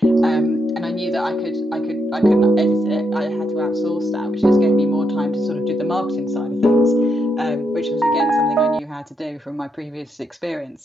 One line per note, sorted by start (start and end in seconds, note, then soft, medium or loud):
0.02 2.19 A#3 medium
0.02 2.20 D#4 medium
0.02 2.20 F#4 medium
0.02 2.20 C#5 medium
2.23 4.39 G#3 medium
2.23 4.40 D#4 medium
2.23 4.40 F#4 medium
2.23 2.33 A#4 medium
2.32 4.44 B4 medium
4.43 6.59 G#3 medium
4.43 6.60 C#4 medium
4.43 6.60 F#4 medium
4.43 6.61 B4 medium
6.63 8.79 A#3 medium
6.63 8.79 D4 medium
6.63 8.79 G#4 medium
6.63 8.79 B4 medium
8.02 8.19 A#5 medium
8.20 8.28 G#5 medium
8.29 8.55 G#5 medium
8.57 8.79 D#5 medium